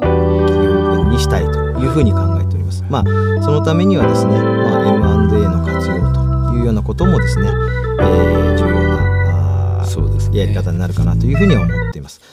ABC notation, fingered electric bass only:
X:1
M:12/8
L:1/8
Q:3/8=60
K:Em
V:1 name="Fingered electric bass" clef=bass
E,,3 D,,3 F,,3 G,,3 | A,,3 E,,3 C,,3 B,,,3 | E,,,3 F,,,3 G,,,3 A,,,3 |]